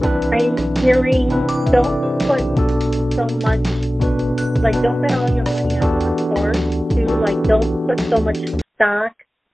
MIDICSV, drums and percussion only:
0, 0, Header, 1, 2, 480
1, 0, Start_track
1, 0, Key_signature, 1, "minor"
1, 0, Tempo, 722892
1, 23, Time_signature, 4, 2, 24, 8
1, 5722, End_track
2, 0, Start_track
2, 0, Title_t, "Drums"
2, 22, Note_on_c, 9, 42, 73
2, 23, Note_on_c, 9, 36, 120
2, 89, Note_off_c, 9, 36, 0
2, 89, Note_off_c, 9, 42, 0
2, 146, Note_on_c, 9, 42, 69
2, 213, Note_off_c, 9, 42, 0
2, 262, Note_on_c, 9, 42, 60
2, 328, Note_off_c, 9, 42, 0
2, 380, Note_on_c, 9, 37, 68
2, 385, Note_on_c, 9, 42, 55
2, 447, Note_off_c, 9, 37, 0
2, 452, Note_off_c, 9, 42, 0
2, 502, Note_on_c, 9, 42, 72
2, 505, Note_on_c, 9, 38, 109
2, 568, Note_off_c, 9, 42, 0
2, 571, Note_off_c, 9, 38, 0
2, 620, Note_on_c, 9, 42, 48
2, 687, Note_off_c, 9, 42, 0
2, 744, Note_on_c, 9, 36, 95
2, 747, Note_on_c, 9, 42, 71
2, 811, Note_off_c, 9, 36, 0
2, 813, Note_off_c, 9, 42, 0
2, 864, Note_on_c, 9, 42, 42
2, 931, Note_off_c, 9, 42, 0
2, 987, Note_on_c, 9, 42, 65
2, 1053, Note_off_c, 9, 42, 0
2, 1105, Note_on_c, 9, 36, 86
2, 1107, Note_on_c, 9, 42, 51
2, 1171, Note_off_c, 9, 36, 0
2, 1173, Note_off_c, 9, 42, 0
2, 1221, Note_on_c, 9, 42, 68
2, 1287, Note_off_c, 9, 42, 0
2, 1459, Note_on_c, 9, 42, 76
2, 1463, Note_on_c, 9, 38, 109
2, 1526, Note_off_c, 9, 42, 0
2, 1530, Note_off_c, 9, 38, 0
2, 1582, Note_on_c, 9, 42, 48
2, 1649, Note_off_c, 9, 42, 0
2, 1704, Note_on_c, 9, 36, 112
2, 1704, Note_on_c, 9, 42, 59
2, 1770, Note_off_c, 9, 36, 0
2, 1770, Note_off_c, 9, 42, 0
2, 1783, Note_on_c, 9, 42, 62
2, 1850, Note_off_c, 9, 42, 0
2, 1863, Note_on_c, 9, 42, 59
2, 1930, Note_off_c, 9, 42, 0
2, 1943, Note_on_c, 9, 42, 80
2, 2009, Note_off_c, 9, 42, 0
2, 2068, Note_on_c, 9, 42, 68
2, 2134, Note_off_c, 9, 42, 0
2, 2184, Note_on_c, 9, 42, 59
2, 2250, Note_off_c, 9, 42, 0
2, 2263, Note_on_c, 9, 42, 51
2, 2300, Note_on_c, 9, 37, 64
2, 2302, Note_on_c, 9, 36, 103
2, 2329, Note_off_c, 9, 42, 0
2, 2344, Note_on_c, 9, 42, 38
2, 2367, Note_off_c, 9, 37, 0
2, 2368, Note_off_c, 9, 36, 0
2, 2410, Note_off_c, 9, 42, 0
2, 2422, Note_on_c, 9, 42, 74
2, 2424, Note_on_c, 9, 38, 109
2, 2488, Note_off_c, 9, 42, 0
2, 2491, Note_off_c, 9, 38, 0
2, 2541, Note_on_c, 9, 42, 48
2, 2608, Note_off_c, 9, 42, 0
2, 2665, Note_on_c, 9, 36, 98
2, 2667, Note_on_c, 9, 42, 72
2, 2731, Note_off_c, 9, 36, 0
2, 2733, Note_off_c, 9, 42, 0
2, 2784, Note_on_c, 9, 42, 44
2, 2850, Note_off_c, 9, 42, 0
2, 2907, Note_on_c, 9, 42, 67
2, 2974, Note_off_c, 9, 42, 0
2, 3025, Note_on_c, 9, 36, 90
2, 3026, Note_on_c, 9, 42, 46
2, 3092, Note_off_c, 9, 36, 0
2, 3093, Note_off_c, 9, 42, 0
2, 3141, Note_on_c, 9, 42, 72
2, 3208, Note_off_c, 9, 42, 0
2, 3379, Note_on_c, 9, 42, 82
2, 3383, Note_on_c, 9, 38, 116
2, 3445, Note_off_c, 9, 42, 0
2, 3450, Note_off_c, 9, 38, 0
2, 3502, Note_on_c, 9, 42, 50
2, 3508, Note_on_c, 9, 36, 103
2, 3569, Note_off_c, 9, 42, 0
2, 3575, Note_off_c, 9, 36, 0
2, 3624, Note_on_c, 9, 42, 41
2, 3626, Note_on_c, 9, 37, 97
2, 3626, Note_on_c, 9, 46, 75
2, 3691, Note_off_c, 9, 42, 0
2, 3692, Note_off_c, 9, 37, 0
2, 3692, Note_off_c, 9, 46, 0
2, 3704, Note_on_c, 9, 42, 56
2, 3771, Note_off_c, 9, 42, 0
2, 3785, Note_on_c, 9, 42, 70
2, 3851, Note_off_c, 9, 42, 0
2, 3864, Note_on_c, 9, 36, 122
2, 3864, Note_on_c, 9, 42, 78
2, 3931, Note_off_c, 9, 36, 0
2, 3931, Note_off_c, 9, 42, 0
2, 3988, Note_on_c, 9, 42, 69
2, 4055, Note_off_c, 9, 42, 0
2, 4104, Note_on_c, 9, 42, 64
2, 4170, Note_off_c, 9, 42, 0
2, 4223, Note_on_c, 9, 37, 65
2, 4227, Note_on_c, 9, 42, 52
2, 4289, Note_off_c, 9, 37, 0
2, 4294, Note_off_c, 9, 42, 0
2, 4342, Note_on_c, 9, 42, 68
2, 4345, Note_on_c, 9, 38, 113
2, 4408, Note_off_c, 9, 42, 0
2, 4411, Note_off_c, 9, 38, 0
2, 4462, Note_on_c, 9, 42, 48
2, 4528, Note_off_c, 9, 42, 0
2, 4585, Note_on_c, 9, 36, 103
2, 4588, Note_on_c, 9, 42, 77
2, 4651, Note_off_c, 9, 36, 0
2, 4655, Note_off_c, 9, 42, 0
2, 4705, Note_on_c, 9, 42, 43
2, 4771, Note_off_c, 9, 42, 0
2, 4827, Note_on_c, 9, 42, 67
2, 4894, Note_off_c, 9, 42, 0
2, 4944, Note_on_c, 9, 36, 88
2, 4945, Note_on_c, 9, 42, 49
2, 5011, Note_off_c, 9, 36, 0
2, 5012, Note_off_c, 9, 42, 0
2, 5060, Note_on_c, 9, 42, 71
2, 5127, Note_off_c, 9, 42, 0
2, 5298, Note_on_c, 9, 42, 75
2, 5302, Note_on_c, 9, 38, 118
2, 5365, Note_off_c, 9, 42, 0
2, 5369, Note_off_c, 9, 38, 0
2, 5421, Note_on_c, 9, 42, 48
2, 5487, Note_off_c, 9, 42, 0
2, 5542, Note_on_c, 9, 42, 59
2, 5608, Note_off_c, 9, 42, 0
2, 5623, Note_on_c, 9, 42, 58
2, 5690, Note_off_c, 9, 42, 0
2, 5722, End_track
0, 0, End_of_file